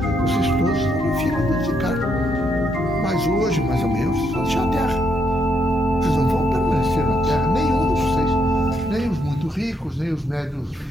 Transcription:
0.03 0.23 G#1 loud
0.03 0.23 G#2 loud
0.03 1.16 C4 loud
0.03 0.17 G#4 loud
0.03 0.58 F5 loud
0.19 0.33 F4 loud
0.35 0.56 F1 medium
0.35 0.56 F2 medium
0.35 0.49 G4 loud
0.51 0.65 G#4 medium
0.67 0.88 G1 medium
0.67 0.88 G2 medium
0.67 0.88 G4 loud
0.67 1.25 D#5 medium
1.01 1.21 G#1 medium
1.01 1.22 G#2 medium
1.01 1.15 F4 loud
1.18 1.32 D#4 loud
1.34 1.55 A#1 medium
1.34 1.55 A#2 medium
1.34 1.93 C#4 medium
1.34 1.55 F4 loud
1.34 1.93 C#5 medium
1.68 1.90 D#1 medium
1.68 1.90 D#2 medium
1.68 1.83 G4 loud
1.85 2.00 A#4 loud
2.02 2.25 C2 loud
2.02 2.25 C3 loud
2.02 2.65 C4 loud
2.02 2.65 G#4 loud
2.02 2.65 D#5 loud
2.38 2.61 A#1 medium
2.38 2.61 A#2 medium
2.75 2.98 G#1 medium
2.75 2.98 G#2 medium
2.75 2.98 F4 medium
2.75 2.98 G4 medium
2.75 3.41 F5 medium
3.13 3.37 A#1 medium
3.13 3.37 A#2 medium
3.13 3.30 D#4 medium
3.13 3.37 F4 medium
3.32 3.49 C#4 medium
3.51 3.77 C2 medium
3.51 3.77 C3 medium
3.51 3.69 C4 medium
3.51 4.23 E4 medium
3.51 4.23 G5 medium
3.71 3.89 A#3 medium
3.92 4.19 G1 medium
3.92 4.19 G2 medium
3.92 4.11 C4 medium
4.13 4.32 C#4 medium
4.34 8.67 F1 medium
4.34 8.67 F2 medium
4.34 8.70 F3 medium
4.34 8.70 A3 medium
4.34 8.67 C4 medium
4.34 8.67 A4 medium
4.34 8.67 A5 medium

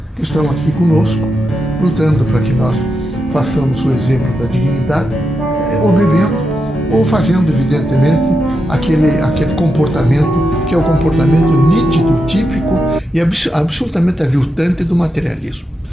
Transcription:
0.30 0.68 D3 medium
0.30 0.87 D3 soft
0.30 0.70 F#3 soft
0.30 0.70 A3 soft
0.30 0.70 C#4 soft
0.72 0.86 A2 medium
0.72 0.98 F#3 medium
0.72 0.99 A3 medium
0.72 0.99 C#4 medium
0.89 1.28 A2 medium
0.89 1.46 A2 soft
1.05 1.45 F#3 soft
1.05 1.45 A3 soft
1.05 1.46 C#4 medium
1.32 1.46 A2 medium
1.49 1.87 D3 medium
1.49 2.07 D3 soft
1.49 1.75 F#3 soft
1.49 1.75 A3 soft
1.49 1.75 C#4 soft
1.79 2.07 F#3 medium
1.79 2.08 A3 soft
1.79 2.08 C#4 medium
1.92 2.06 A2 medium
2.09 2.48 A2 medium
2.09 2.67 A2 soft
2.26 2.65 F#3 medium
2.26 2.66 A3 soft
2.26 2.66 C#4 medium
2.53 2.66 E3 medium
2.69 3.27 F#2 soft
2.69 3.10 E3 soft
2.69 3.08 F#3 medium
2.69 3.10 A3 soft
2.69 3.11 C4 soft
3.13 3.39 E3 soft
3.13 3.39 A3 medium
3.13 3.26 C4 medium
3.13 3.40 C4 medium
3.30 3.87 F#2 soft
3.30 3.68 C4 medium
3.46 3.86 E3 medium
3.46 3.86 A3 medium
3.46 3.86 C4 medium
3.73 3.87 C4 medium
3.90 4.47 B2 soft
3.90 4.29 B2 medium
3.90 4.15 F#3 soft
3.90 4.16 A3 soft
3.90 4.16 D#4 soft
4.19 4.48 F#3 soft
4.19 4.48 A3 soft
4.19 4.48 D#4 soft
4.33 4.47 F#3 medium
4.50 5.07 F#2 soft
4.50 4.88 F#3 medium
4.66 5.06 F#3 soft
4.66 5.06 A3 soft
4.66 5.06 D#4 medium
4.93 5.07 A2 medium
5.10 5.49 D3 medium
5.10 5.68 D3 soft
5.10 5.51 F#3 soft
5.10 5.51 A3 soft
5.10 5.51 C#4 medium
5.39 5.96 D4 loud
5.53 5.67 D3 medium
5.53 5.80 F#3 medium
5.53 5.80 A3 medium
5.53 5.80 C#4 medium
5.70 6.09 A2 medium
5.70 6.28 A2 medium
5.87 6.11 F#3 medium
5.87 6.11 A3 medium
5.87 6.12 C#4 medium
5.99 6.28 C#4 medium
6.13 6.27 D3 medium
6.13 6.25 F#3 medium
6.13 6.25 A3 medium
6.13 6.25 C#4 medium
6.30 6.82 D3 medium
6.30 6.88 D3 soft
6.30 6.59 F#3 medium
6.30 6.59 A3 soft
6.30 6.44 B3 medium
6.30 6.59 C#4 medium
6.45 6.75 A3 medium
6.73 7.19 F#3 medium
6.73 7.15 F#3 medium
6.73 7.15 A3 medium
6.73 7.15 C#4 medium
6.90 7.48 A2 soft
6.90 7.29 D3 medium
7.20 7.38 F#3 soft
7.20 7.38 A3 soft
7.20 7.38 C#4 medium
7.34 7.51 F3 medium
7.51 8.08 F#2 soft
7.51 7.91 E3 soft
7.51 7.89 F#3 medium
7.51 7.91 A3 medium
7.51 7.92 C4 soft
7.74 7.82 E4 medium
7.80 8.40 D4 medium
7.94 8.35 E3 medium
7.94 8.08 F#3 medium
7.94 8.35 A3 medium
7.94 8.36 C4 medium
8.11 8.68 F#2 medium
8.11 8.49 C4 medium
8.40 8.66 E3 medium
8.40 8.66 A3 soft
8.40 8.66 C4 soft
8.40 8.54 C4 medium
8.54 8.68 F#3 medium
8.72 9.28 B2 soft
8.72 9.23 B2 medium
8.72 8.89 F#3 soft
8.72 8.89 A3 soft
8.72 9.02 B3 medium
8.72 8.89 D#4 medium
9.00 9.41 F#3 medium
9.00 9.41 A3 medium
9.00 9.61 D#4 medium
9.00 9.42 D#4 medium
9.31 9.88 F#2 medium
9.31 9.70 B3 medium
9.47 9.87 F#3 medium
9.47 9.87 A3 medium
9.47 9.87 D#4 medium
9.75 9.92 F#3 medium
9.91 10.49 E3 soft
9.91 10.30 E3 medium
9.91 10.09 B3 medium
9.91 10.09 D4 soft
9.91 10.10 G4 medium
10.21 10.39 B3 soft
10.21 10.39 D4 medium
10.21 10.77 F#4 medium
10.21 10.39 G4 medium
10.35 10.48 E3 medium
10.52 11.09 B2 medium
10.52 10.90 B2 medium
10.52 10.69 B3 medium
10.52 10.70 D4 medium
10.52 10.70 G4 medium
10.80 10.91 B3 soft
10.80 10.92 D4 medium
10.80 10.94 E4 medium
10.80 10.92 G4 medium
10.95 11.08 E3 medium
10.95 11.21 B3 medium
10.95 11.21 D4 medium
10.95 11.21 G4 medium
11.12 11.69 E3 soft
11.12 11.63 E3 medium
11.28 11.68 B3 medium
11.28 11.68 D4 soft
11.28 11.68 G4 medium
11.40 12.02 F#4 loud
11.72 12.29 B2 soft
11.72 12.10 E3 medium
11.72 11.81 B3 soft
11.72 11.81 D4 medium
11.72 11.81 G4 medium
11.88 12.28 B3 medium
11.88 12.28 D4 medium
11.88 12.28 G4 medium
12.01 12.31 E4 medium
12.15 12.32 B2 medium
12.32 12.70 C3 medium
12.32 12.89 C3 medium
12.32 12.73 A#3 soft
12.32 12.73 D#4 medium
12.32 12.73 G4 medium
12.61 12.99 D#4 medium
12.75 12.89 C3 medium
12.75 12.99 A#3 medium
12.75 12.99 D#4 medium
12.75 12.99 G4 medium
12.92 12.99 G2 soft
12.92 12.99 G3 medium

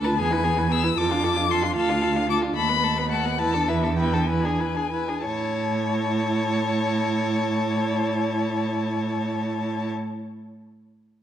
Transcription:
0.00 0.21 D2 medium
0.00 0.20 A5 medium
0.05 0.18 F4 soft
0.05 0.18 B4 soft
0.19 0.97 E2 medium
0.19 0.32 B3 medium
0.19 0.34 G#4 medium
0.19 0.74 G#5 medium
0.31 0.46 E4 soft
0.31 0.45 B4 medium
0.44 0.59 B3 medium
0.44 0.60 G#4 medium
0.57 0.70 E4 soft
0.57 0.71 B4 soft
0.70 0.85 B3 medium
0.70 0.86 G#4 medium
0.70 0.99 E6 medium
0.84 0.96 E4 soft
0.84 0.97 B4 soft
0.96 1.78 F2 medium
0.96 1.11 F4 medium
0.96 1.12 A4 medium
0.96 1.53 D6 medium
1.10 1.25 D4 soft
1.10 1.25 F4 soft
1.23 1.38 F4 medium
1.23 1.38 A4 medium
1.37 1.49 D4 soft
1.37 1.50 F4 soft
1.50 1.64 F4 soft
1.50 1.65 A4 soft
1.50 1.76 C6 medium
1.63 1.76 D4 soft
1.63 1.76 F4 soft
1.76 2.55 D2 medium
1.76 1.91 F4 medium
1.76 1.91 A4 medium
1.76 2.28 F5 medium
1.90 2.05 D4 soft
1.90 2.04 F4 soft
2.02 2.18 F4 soft
2.02 2.17 A4 medium
2.16 2.29 D4 soft
2.16 2.29 F4 soft
2.29 2.45 F4 soft
2.29 2.44 A4 medium
2.29 2.38 D6 medium
2.43 2.56 D4 soft
2.43 2.55 F4 soft
2.56 3.41 D#2 medium
2.56 2.72 A3 medium
2.56 2.71 A4 medium
2.56 3.10 B5 medium
2.69 2.85 B3 soft
2.69 2.85 B4 soft
2.84 2.99 A3 soft
2.84 2.99 A4 soft
2.98 3.10 B3 soft
2.98 3.11 B4 soft
3.11 3.27 A3 soft
3.11 3.27 A4 soft
3.11 3.40 F#5 medium
3.25 3.39 B3 soft
3.25 3.38 B4 soft
3.38 4.99 E2 medium
3.38 3.55 E4 medium
3.38 3.55 B4 soft
3.38 3.70 A5 medium
3.54 3.70 D4 soft
3.54 3.71 A4 soft
3.68 3.85 E4 soft
3.68 3.85 B4 soft
3.68 3.96 E5 medium
3.83 3.97 D4 soft
3.83 3.98 A4 soft
3.97 4.14 E4 soft
3.97 4.15 B4 soft
3.97 4.29 G5 medium
4.13 4.27 D4 soft
4.13 4.28 A4 soft
4.27 4.45 E4 soft
4.27 4.47 B4 soft
4.27 5.23 G#5 medium
4.43 4.60 D4 soft
4.43 4.62 G#4 soft
4.58 4.76 E4 soft
4.58 4.78 B4 soft
4.75 4.90 D4 soft
4.75 4.91 G#4 soft
4.91 5.09 E4 soft
4.91 5.10 B4 soft
5.08 5.24 D4 soft
5.08 5.25 G#4 soft
5.24 9.89 A2 medium
5.24 9.89 E4 medium
5.24 9.90 C#5 medium
5.24 9.89 A5 medium

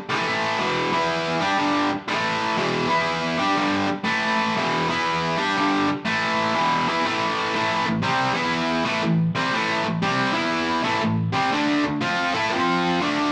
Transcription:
0.09 0.58 A2 medium
0.09 0.59 E3 loud
0.09 0.59 A3 loud
0.59 0.91 E2 medium
0.59 0.90 B2 medium
0.59 0.91 E3 loud
0.93 1.41 E3 medium
0.93 1.41 B3 loud
0.93 1.41 E4 loud
1.42 1.58 G3 medium
1.42 1.59 D4 medium
1.42 1.58 G4 medium
1.58 1.89 G2 medium
1.58 1.90 D3 medium
1.58 1.90 G3 loud
1.93 muted overdriven electric guitar stroke medium
2.08 2.57 A2 medium
2.08 2.56 E3 medium
2.08 2.57 A3 medium
2.57 2.89 E2 medium
2.57 2.88 B2 loud
2.57 2.87 E3 medium
2.88 3.38 E3 medium
2.88 3.38 B3 medium
2.88 3.39 E4 loud
3.38 3.55 G3 medium
3.38 3.56 D4 medium
3.38 3.57 G4 medium
3.56 3.86 G2 loud
3.56 3.88 D3 loud
3.56 3.88 G3 loud
3.88 muted overdriven electric guitar stroke medium
4.04 4.55 A2 medium
4.04 4.55 E3 medium
4.04 4.56 A3 loud
4.56 4.88 E2 medium
4.56 4.88 B2 medium
4.56 4.88 E3 medium
4.89 5.38 E3 medium
4.89 5.37 B3 medium
4.89 5.38 E4 loud
5.37 5.55 G3 medium
5.37 5.56 D4 medium
5.37 5.56 G4 medium
5.56 5.87 G2 loud
5.56 5.88 D3 medium
5.56 5.88 G3 medium
5.88 muted overdriven electric guitar stroke medium
6.05 6.54 A2 medium
6.05 6.54 E3 medium
6.05 6.55 A3 medium
6.54 6.87 E2 medium
6.54 6.87 B2 medium
6.54 6.87 E3 medium
6.88 7.05 E3 medium
6.88 7.05 B3 medium
6.88 7.05 E4 medium
7.05 7.54 A2 medium
7.05 7.54 E3 medium
7.05 7.55 A3 loud
7.55 7.85 A2 loud
7.55 7.85 E3 loud
7.55 7.87 A3 loud
7.86 8.01 A2 medium
7.86 8.01 E3 medium
8.02 8.33 C3 loud
8.02 8.34 G3 medium
8.02 8.34 C4 loud
8.34 8.84 E3 medium
8.34 8.85 B3 loud
8.34 8.85 E4 loud
8.84 9.02 A2 loud
8.84 9.02 E3 medium
8.84 9.03 A3 medium
9.03 9.30 A2 medium
9.03 9.30 E3 medium
9.35 9.53 C3 medium
9.35 9.53 G3 medium
9.35 9.53 C4 loud
9.53 9.83 A2 medium
9.53 9.84 E3 loud
9.53 9.86 A3 loud
9.84 9.99 A2 medium
9.84 9.99 E3 medium
10.02 10.33 C3 medium
10.02 10.33 G3 loud
10.02 10.33 C4 loud
10.33 10.82 E3 medium
10.33 10.83 B3 loud
10.33 10.83 E4 loud
10.83 11.01 A2 loud
10.83 11.01 E3 medium
10.83 11.01 A3 loud
11.02 11.28 A2 medium
11.02 11.28 E3 medium
11.32 11.51 C3 medium
11.32 11.51 G3 medium
11.32 11.51 C4 medium
11.52 11.83 D3 loud
11.52 11.83 A3 loud
11.52 11.84 D4 loud
11.84 11.98 D3 medium
11.84 11.99 A3 medium
12.01 12.33 F3 loud
12.01 12.33 C4 medium
12.01 12.33 F4 loud
12.34 12.53 A3 loud
12.34 12.53 E4 loud
12.34 12.51 A4 loud
12.52 13.01 F3 medium
12.52 13.01 C4 loud
12.52 13.02 F4 loud
13.01 13.31 D3 loud
13.01 13.31 A3 loud
13.01 13.31 D4 loud

